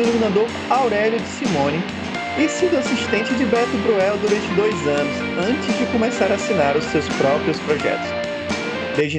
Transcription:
Already playing: G2 D3 G3 B3 D4
0.03 B1, snare, open hi-hat
0.47 D2 G2 D3 G3 B3 D4, open hi-hat
0.74 D2, open hi-hat
1.19 kick, open hi-hat
1.44 E2 G2 D3 G3 B3 D4, snare, open hi-hat
1.89 A1, kick, open hi-hat
2.03 snare
2.14 A#1 A#2 F3 A#3 D4 F5, kick, open hi-hat
2.38 D5
2.59 kick, open hi-hat
2.85 D2 A#4, snare, open hi-hat
3.08 C5
3.28 F2 A#2 F3 A#3 D4, open hi-hat
3.55 F1 F2 C3 F3 A3 C4 G4, open hi-hat
4.00 C2, kick, open hi-hat
4.27 A1, snare, open hi-hat
4.51 F4
4.71 D2 F2 C3 F3 A3 C4, kick, open hi-hat
4.96 G1 G2 D3 G3 B3 D4 D5, kick, open hi-hat
5.20 A#4
5.42 B1 G4, kick, open hi-hat
5.68 B1 D5, snare, open hi-hat
5.93 A#4
6.11 D2 G2 D3 G3 B3 D4, open hi-hat
6.16 G4
6.38 D2 D5, open hi-hat
6.63 A#4
6.83 G4, kick, open hi-hat
7.07 E2 G2 D3 G3 B3 D4 G4, snare, open hi-hat
7.54 F2, kick, open hi-hat
7.68 snare
7.78 A#1 A#2 F3 A#3 F5, kick, open hi-hat
7.82 D4
8.04 D5
8.24 kick, open hi-hat
8.49 D2 A#4, snare, open hi-hat
8.75 C5
8.93 F2 A#2 F3 A#3 D4, open hi-hat

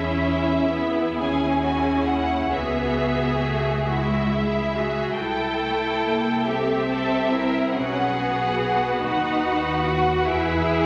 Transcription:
Already playing: E2 C#4 E4 G#4 E5
0.72 B3
1.18 D#2 C#4 G#4 G#5
1.63 F#4 G#5
2.08 E4 F#5
2.51 C#2 B3 F#4 G#4 E5
3.44 A3
3.86 G#3 E4 F#4 E5
4.32 E4 G#4
4.75 F#4 G#4
5.20 C2 E4 A4 G5
5.63 A3
6.06 A#3
6.47 C4 G4 A4 E5
6.89 G4 A4
7.32 E4 A#4
7.74 B1 C#4 F#4 G#4 B4 F#5
8.19 B3
9.03 D#2 D#4 F#4 F#5
9.87 F#4
10.27 E2 E4 G#4 E5

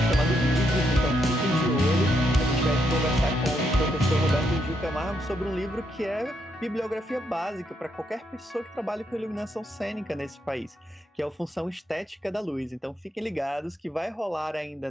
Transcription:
Already playing: A2 E3 A3 C#4 E4 F#6
0.00 A3 C#4
0.12 B1 B2 D#3 F#3 B3 D#4 G#6, kick, crash
0.40 B1 D#3 F#3 B3 D#4
0.55 F#3 B3 D#4, snare
0.66 B2 D#3 F#3 B3 D#4 F#6, crash
0.83 F#3 B3 D#4
0.95 D#3 F#3 B3 D#4 D#6, kick
1.10 muted overdriven electric guitar stroke
1.23 snare, crash
1.37 F#3 B3 D#4
1.51 D#3 F#3 B3 D#4 C#6
1.65 muted overdriven electric guitar stroke
1.78 F#2 B2 D#3 F#3 B3 D#4, crash
2.06 B1 D#3 F#3 B3 D#4 F#6
2.19 F#3 B3 D#4
2.33 B1 B2 D#3 F#3 B3 D#4, kick, crash
2.60 B1 D#3 F#3 B3 D#4 D#6
2.75 F#3 B3 D#4
2.88 B2 D#3 F#3 B3 D#4, crash
3.03 F#3 B3 D#4
3.16 D#3 F#3 B3 D#4, kick
3.31 muted overdriven electric guitar stroke
3.46 snare, crash
3.59 F#3 B3 D#4
3.73 D#3 F#3 B3 D#4 D#6, kick
3.87 muted overdriven electric guitar stroke
4.00 F#2 B2 D#3 F#3 B3 D#4, snare
4.29 B1 D#3 F#3 B3 D#4 F#6, mid tom
4.43 F#3 B3 D#4, floor tom
4.58 A3
4.86 C#5
5.13 F#4
5.42 E4
5.70 F#4
5.98 E4
6.25 C#5
6.53 F#4
6.82 A3
7.09 C#5
7.37 F#4
7.66 E4
7.93 F#4
8.22 E4
8.50 C#5
8.79 F#4
9.07 B2
9.35 F#4
9.64 C#4
9.91 B3
10.19 C#4
10.48 B3
10.76 F#4
11.05 C#4
11.33 B2
11.61 F#4
11.89 C#4
12.18 B3
12.46 C#4
12.74 B3
13.03 F#4
13.32 C#4

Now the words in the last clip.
chamado Livros, então fiquem de olho. A gente vai conversar com o professor Roberto Gil Camargo sobre um livro que é bibliografia básica para qualquer pessoa que trabalhe com iluminação cênica nesse país, que é a função estética da luz. Então, fiquem ligados que vai rolar ainda